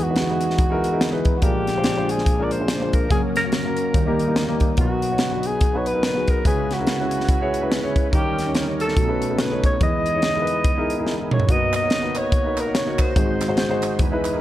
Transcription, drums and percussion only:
0.16 snare, closed hi-hat
0.41 closed hi-hat
0.50 snare
0.58 kick, closed hi-hat
0.84 closed hi-hat
1.01 snare, closed hi-hat
1.25 kick, closed hi-hat
1.42 kick, closed hi-hat
1.67 snare, closed hi-hat
1.84 snare, closed hi-hat
2.09 closed hi-hat
2.18 snare
2.26 kick, closed hi-hat
2.51 closed hi-hat
2.68 snare, closed hi-hat
2.93 kick, closed hi-hat
3.10 kick, closed hi-hat
3.36 snare, closed hi-hat
3.52 snare, closed hi-hat
3.77 closed hi-hat
3.94 kick, closed hi-hat
4.19 closed hi-hat
4.36 snare, closed hi-hat
4.60 kick, closed hi-hat
4.77 kick, closed hi-hat
5.02 closed hi-hat
5.18 snare, closed hi-hat
5.43 closed hi-hat
5.61 kick, closed hi-hat
5.86 closed hi-hat
6.03 snare, closed hi-hat
6.28 kick, closed hi-hat
6.45 kick, closed hi-hat
6.71 snare, closed hi-hat
6.87 snare, closed hi-hat
7.11 closed hi-hat
7.20 snare
7.28 kick, closed hi-hat
7.54 closed hi-hat
7.72 snare, closed hi-hat
7.96 kick, closed hi-hat
8.13 kick, closed hi-hat
8.39 snare, closed hi-hat
8.55 snare, closed hi-hat
8.80 closed hi-hat
8.88 snare
8.96 kick, closed hi-hat
9.22 closed hi-hat
9.39 snare, closed hi-hat
9.64 kick, closed hi-hat
9.81 kick, closed hi-hat
10.06 closed hi-hat
10.22 snare, closed hi-hat
10.47 closed hi-hat
10.64 kick, closed hi-hat
10.90 closed hi-hat
11.07 snare
11.31 mid tom
11.40 floor tom
11.49 kick, closed hi-hat
11.73 clap, closed hi-hat
11.90 snare, closed hi-hat
12.15 clap, closed hi-hat
12.32 kick, closed hi-hat
12.57 clap, closed hi-hat
12.75 snare, closed hi-hat
12.99 kick, clap, closed hi-hat
13.16 kick, closed hi-hat
13.41 snare, clap, closed hi-hat
13.57 snare, closed hi-hat
13.82 clap, closed hi-hat
13.99 kick, closed hi-hat
14.24 clap, closed hi-hat

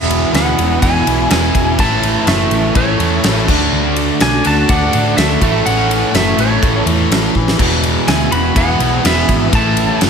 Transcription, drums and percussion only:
0.11 ride
0.34 snare, ride
0.59 ride
0.82 kick, ride
1.07 ride
1.30 snare, ride
1.55 kick, ride
1.79 kick, ride
2.03 ride
2.27 snare, ride
2.51 ride
2.75 kick, ride
3.00 ride
3.24 snare, ride
3.48 kick, crash
3.96 ride
4.20 snare, ride
4.45 ride
4.69 kick, ride
4.93 ride
5.18 snare, ride
5.42 kick, ride
5.66 ride
5.91 ride
6.15 snare, ride
6.38 ride
6.63 kick, ride
6.87 ride
7.12 snare, ride
7.35 kick
7.48 snare
7.59 kick, crash
7.83 ride
8.08 snare, ride
8.32 ride
8.56 kick, ride
8.80 ride
9.05 snare, ride
9.29 kick, ride
9.53 kick, ride
9.77 ride
10.01 snare, ride

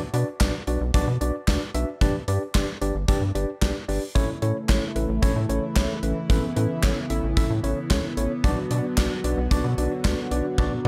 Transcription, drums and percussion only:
0.14 closed hi-hat
0.41 kick, snare, clap, closed hi-hat
0.67 closed hi-hat
0.94 kick, closed hi-hat
1.21 closed hi-hat
1.48 kick, snare, clap, closed hi-hat
1.75 closed hi-hat
2.01 kick, closed hi-hat
2.28 closed hi-hat
2.55 kick, snare, clap, closed hi-hat
2.82 closed hi-hat
3.08 kick, closed hi-hat
3.35 closed hi-hat
3.62 kick, snare, clap, closed hi-hat
3.89 open hi-hat
4.16 kick, closed hi-hat
4.42 closed hi-hat
4.69 kick, snare, clap, closed hi-hat
4.96 closed hi-hat
5.22 kick, closed hi-hat
5.50 closed hi-hat
5.76 kick, snare, clap, closed hi-hat
6.03 closed hi-hat
6.30 kick, closed hi-hat
6.56 closed hi-hat
6.83 kick, snare, clap, closed hi-hat
7.10 closed hi-hat
7.37 kick, closed hi-hat
7.64 closed hi-hat
7.91 kick, snare, clap, closed hi-hat
8.17 closed hi-hat
8.44 kick, closed hi-hat
8.71 closed hi-hat
8.98 kick, snare, clap, closed hi-hat
9.24 closed hi-hat
9.51 kick, closed hi-hat
9.78 closed hi-hat
10.05 kick, snare, clap, closed hi-hat
10.31 closed hi-hat
10.58 kick, high tom

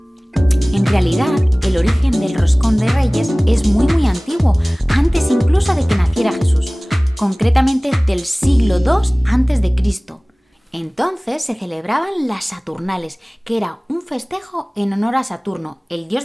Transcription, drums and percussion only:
0.36 kick, closed hi-hat, shaker
0.51 closed hi-hat
0.61 snare, closed hi-hat, open hi-hat, shaker
0.77 shaker
0.87 kick, snare, clap, closed hi-hat, shaker
1.02 closed hi-hat
1.12 closed hi-hat, open hi-hat, shaker
1.27 closed hi-hat, shaker
1.37 kick, closed hi-hat, shaker
1.52 closed hi-hat
1.62 clap, closed hi-hat, open hi-hat, shaker
1.77 shaker
1.87 kick, snare, clap, closed hi-hat, shaker
2.02 closed hi-hat
2.13 closed hi-hat, open hi-hat, shaker
2.28 closed hi-hat, shaker
2.38 kick, closed hi-hat, shaker
2.53 closed hi-hat
2.63 closed hi-hat, open hi-hat, shaker
2.78 closed hi-hat, shaker
2.88 kick, snare, clap, closed hi-hat, shaker
3.03 closed hi-hat
3.14 closed hi-hat, open hi-hat, shaker
3.28 snare, closed hi-hat, shaker
3.39 kick, closed hi-hat, shaker
3.54 closed hi-hat
3.64 closed hi-hat, open hi-hat, shaker
3.79 shaker
3.89 kick, snare, clap, closed hi-hat, shaker
4.04 snare, closed hi-hat
4.14 snare, closed hi-hat, open hi-hat, shaker
4.29 snare, closed hi-hat, shaker
4.40 kick, closed hi-hat, shaker
4.54 closed hi-hat
4.65 snare, closed hi-hat, open hi-hat, shaker
4.80 shaker
4.90 kick, snare, clap, closed hi-hat, shaker
5.05 closed hi-hat
5.15 closed hi-hat, open hi-hat, shaker
5.30 closed hi-hat, shaker
5.40 kick, closed hi-hat, shaker
5.55 closed hi-hat
5.65 clap, closed hi-hat, open hi-hat, shaker
5.81 shaker
5.90 kick, snare, clap, closed hi-hat, shaker
6.06 closed hi-hat
6.16 closed hi-hat, open hi-hat, shaker
6.31 closed hi-hat, shaker
6.41 kick, closed hi-hat, shaker
6.56 closed hi-hat
6.67 open hi-hat, shaker
6.81 closed hi-hat, shaker
6.92 kick, clap, closed hi-hat, shaker
7.07 closed hi-hat
7.17 open hi-hat, shaker
7.32 closed hi-hat, shaker
7.42 kick, closed hi-hat, shaker
7.57 closed hi-hat
7.67 open hi-hat, shaker
7.82 shaker
7.92 kick, clap, closed hi-hat, shaker
8.07 closed hi-hat
8.18 open hi-hat, shaker
8.33 closed hi-hat, shaker
8.43 kick, crash

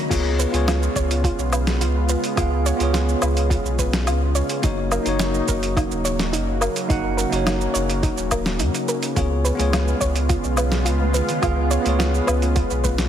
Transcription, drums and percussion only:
0.11 kick, closed hi-hat, crash, shaker
0.40 shaker
0.54 closed hi-hat, shaker
0.68 snare, closed hi-hat, low woodblock, shaker
0.83 shaker
0.96 kick, shaker
1.11 closed hi-hat, shaker
1.24 kick, closed hi-hat, shaker
1.39 shaker
1.53 low woodblock, shaker
1.67 snare, closed hi-hat, shaker
1.81 closed hi-hat, shaker
2.09 shaker
2.24 closed hi-hat, shaker
2.37 kick, closed hi-hat, low woodblock, shaker
2.66 shaker
2.80 closed hi-hat, shaker
2.94 snare, closed hi-hat, shaker
3.09 shaker
3.22 low woodblock, shaker
3.37 closed hi-hat, shaker
3.51 kick, closed hi-hat, shaker
3.66 shaker
3.79 kick, shaker
3.93 snare, closed hi-hat, shaker
4.07 closed hi-hat, low woodblock, shaker
4.35 shaker
4.49 closed hi-hat, shaker
4.63 kick, closed hi-hat, shaker
4.92 low woodblock, shaker
5.06 closed hi-hat, shaker
5.20 snare, closed hi-hat, shaker
5.34 shaker
5.48 kick, shaker
5.63 closed hi-hat, shaker
5.77 kick, closed hi-hat, low woodblock, shaker
5.91 shaker
6.05 shaker
6.19 snare, closed hi-hat, shaker
6.33 closed hi-hat, shaker
6.62 low woodblock, shaker
6.76 closed hi-hat, shaker
6.90 kick, closed hi-hat, shaker
7.19 shaker
7.32 closed hi-hat, shaker
7.47 snare, closed hi-hat, low woodblock, shaker
7.61 shaker
7.75 shaker
7.90 closed hi-hat, shaker
8.03 kick, closed hi-hat, shaker
8.18 shaker
8.31 kick, low woodblock, shaker
8.46 snare, closed hi-hat, shaker
8.59 closed hi-hat, shaker
8.75 closed hi-hat, shaker
8.89 shaker
9.03 closed hi-hat, shaker
9.17 kick, closed hi-hat, shaker
9.45 shaker
9.59 closed hi-hat, high conga, shaker
9.73 snare, closed hi-hat, low woodblock, shaker
9.88 shaker
10.01 kick, shaker
10.16 closed hi-hat, shaker
10.29 kick, closed hi-hat, shaker
10.44 shaker
10.57 low woodblock, shaker
10.72 snare, closed hi-hat, shaker
10.86 closed hi-hat, shaker
11.00 high conga
11.14 high conga, low conga, shaker
11.29 closed hi-hat, muted conga, low conga, shaker
11.43 kick, closed hi-hat, low woodblock, shaker
11.71 shaker
11.86 closed hi-hat, high conga, shaker
12.00 snare, closed hi-hat, shaker
12.14 shaker
12.28 low woodblock, shaker
12.42 closed hi-hat, muted conga, shaker
12.56 kick, closed hi-hat, shaker
12.71 shaker
12.84 kick, muted conga, shaker
12.98 snare, closed hi-hat, shaker

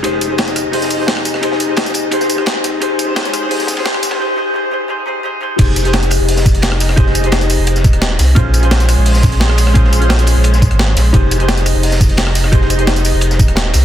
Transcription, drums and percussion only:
0.04 closed hi-hat, ride
0.21 closed hi-hat, ride, tambourine
0.38 snare, closed hi-hat, ride
0.47 snare, tambourine
0.56 cross-stick, closed hi-hat, ride, tambourine
0.73 closed hi-hat, open hi-hat
0.82 snare, tambourine
0.90 closed hi-hat, ride, tambourine
1.07 snare, closed hi-hat, ride
1.17 cross-stick
1.25 closed hi-hat, ride, tambourine
1.34 cross-stick, snare
1.43 closed hi-hat, ride
1.52 snare
1.60 closed hi-hat, ride, tambourine
1.77 snare, closed hi-hat, ride
1.86 snare, tambourine
1.94 closed hi-hat, ride, tambourine
2.11 closed hi-hat, ride
2.20 snare, tambourine
2.30 closed hi-hat, ride, tambourine
2.38 cross-stick
2.46 snare, closed hi-hat, ride
2.64 snare, closed hi-hat, ride, tambourine
2.81 closed hi-hat, ride
2.99 closed hi-hat, ride, tambourine
3.16 snare, closed hi-hat, ride
3.25 snare, tambourine
3.34 cross-stick, closed hi-hat, ride, tambourine
3.51 closed hi-hat, open hi-hat
3.60 snare, tambourine
3.67 snare, closed hi-hat, ride, tambourine
3.77 snare, ride
3.85 snare, closed hi-hat, ride
3.94 cross-stick
4.03 snare, closed hi-hat, ride, tambourine
4.11 cross-stick, snare, ride
5.59 kick, closed hi-hat, ride, crash
5.76 closed hi-hat, ride, tambourine
5.85 closed hi-hat
5.93 snare, closed hi-hat, ride
6.03 snare, closed hi-hat, tambourine
6.11 cross-stick, open hi-hat, ride, tambourine
6.29 closed hi-hat, open hi-hat
6.37 snare, tambourine
6.46 kick, closed hi-hat, ride, tambourine
6.55 closed hi-hat
6.62 snare, closed hi-hat, ride
6.72 cross-stick
6.80 open hi-hat, ride, tambourine
6.89 cross-stick, snare
6.97 kick, closed hi-hat, ride
7.07 snare
7.15 closed hi-hat, ride, tambourine
7.24 closed hi-hat
7.32 snare, closed hi-hat, ride
7.41 snare, closed hi-hat, tambourine
7.50 open hi-hat, ride, tambourine
7.67 closed hi-hat, ride
7.76 snare, tambourine
7.84 kick, closed hi-hat, ride, tambourine
7.93 cross-stick, closed hi-hat
8.01 snare, closed hi-hat, ride
8.19 snare, open hi-hat, ride, tambourine
8.36 kick, closed hi-hat, ride
8.54 closed hi-hat, ride, tambourine
8.63 closed hi-hat
8.71 snare, closed hi-hat, ride
8.80 snare, closed hi-hat, tambourine
8.89 cross-stick, open hi-hat, ride, tambourine
9.06 closed hi-hat, open hi-hat
9.15 snare, tambourine
9.23 kick, closed hi-hat, ride, tambourine
9.32 closed hi-hat
9.40 snare, closed hi-hat, ride
9.50 cross-stick
9.58 open hi-hat, ride, tambourine
9.67 cross-stick, snare
9.75 kick, closed hi-hat, ride
9.84 snare
9.93 closed hi-hat, ride, tambourine
10.02 closed hi-hat
10.09 snare, closed hi-hat, ride
10.18 snare, closed hi-hat, tambourine
10.27 open hi-hat, ride, tambourine
10.44 closed hi-hat, ride
10.54 snare, tambourine
10.62 kick, closed hi-hat, ride, tambourine
10.71 cross-stick, closed hi-hat
10.79 snare, closed hi-hat, ride
10.96 snare, open hi-hat, ride, tambourine
11.14 kick, closed hi-hat, ride
11.31 closed hi-hat, ride, tambourine
11.40 closed hi-hat
11.48 snare, closed hi-hat, ride
11.57 snare, closed hi-hat, tambourine
11.66 cross-stick, open hi-hat, ride, tambourine
11.83 closed hi-hat, open hi-hat
11.92 snare, tambourine
12.01 kick, closed hi-hat, ride, tambourine
12.09 closed hi-hat
12.17 snare, closed hi-hat, ride
12.27 cross-stick
12.35 open hi-hat, ride, tambourine
12.44 cross-stick, snare
12.53 kick, closed hi-hat, ride
12.61 snare
12.70 closed hi-hat, ride, tambourine
12.79 closed hi-hat
12.87 snare, closed hi-hat, ride
12.96 snare, closed hi-hat, tambourine
13.05 open hi-hat, ride, tambourine
13.21 closed hi-hat, ride
13.31 snare, tambourine
13.39 kick, closed hi-hat, ride, tambourine
13.48 cross-stick, closed hi-hat
13.56 snare, closed hi-hat, ride
13.73 snare, open hi-hat, ride, tambourine

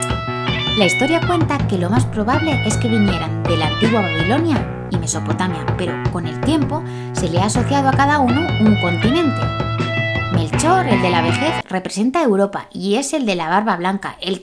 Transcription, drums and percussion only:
0.10 kick, floor tom
0.48 floor tom
0.67 floor tom
1.22 floor tom
1.41 floor tom, mid tom
1.59 kick, floor tom
1.96 kick, floor tom, mid tom
2.33 mid tom
2.52 floor tom
2.71 floor tom
3.08 kick, floor tom
3.45 floor tom
3.64 floor tom
3.83 snare
4.19 kick, floor tom
4.38 mid tom
4.56 kick, floor tom
4.94 floor tom
5.30 mid tom
5.68 floor tom, mid tom
6.05 kick, floor tom
6.43 floor tom
6.62 floor tom
7.17 floor tom
7.36 floor tom, mid tom
7.55 kick, floor tom
7.92 kick, floor tom, mid tom
8.30 mid tom
8.49 floor tom
8.66 floor tom
9.04 kick, floor tom
9.42 floor tom
9.60 floor tom
9.80 snare
9.97 high tom
10.15 mid tom
10.34 floor tom
10.53 kick, floor tom
10.91 floor tom
11.29 mid tom

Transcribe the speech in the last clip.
La historia cuenta que lo más probable es que vinieran de la antigua Babilonia y Mesopotamia, pero con el tiempo se le ha asociado a cada uno un continente. Melchor, el de la vejez, representa Europa y es el de la barba blanca, el